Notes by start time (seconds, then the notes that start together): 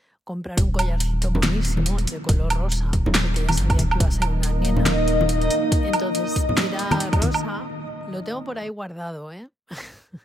0.57 D#1, kick, closed hi-hat
0.79 closed hi-hat, low woodblock
1.00 closed hi-hat
1.22 closed hi-hat
1.35 low conga
1.43 snare, clap, closed hi-hat, high conga
1.65 closed hi-hat
1.77 high conga
1.86 closed hi-hat
1.98 closed hi-hat
2.07 open hi-hat
2.29 D#1, kick, closed hi-hat
2.50 closed hi-hat, low woodblock
2.72 closed hi-hat
2.93 kick, closed hi-hat
3.06 low conga
3.15 snare, clap, closed hi-hat
3.36 closed hi-hat
3.49 closed hi-hat, high conga, low woodblock
3.57 G#1, closed hi-hat
3.70 kick, closed hi-hat, low woodblock
3.78 D#1, kick, open hi-hat, high conga
3.91 low woodblock
4.00 D#1 A#3 D#4 D#5, kick, closed hi-hat
4.22 closed hi-hat, low woodblock
4.43 closed hi-hat
4.65 closed hi-hat
4.76 low conga
4.85 snare, clap, closed hi-hat, high conga
5.08 closed hi-hat
5.21 high conga
5.29 closed hi-hat
5.42 closed hi-hat
5.50 open hi-hat
5.72 kick, closed hi-hat
5.93 closed hi-hat, low woodblock
6.15 closed hi-hat
6.36 kick, closed hi-hat
6.49 low conga
6.58 snare, clap, closed hi-hat
6.79 closed hi-hat
6.91 closed hi-hat, high conga, low woodblock
7.00 closed hi-hat
7.13 kick, closed hi-hat, low woodblock
7.22 kick, open hi-hat, high conga
7.34 low woodblock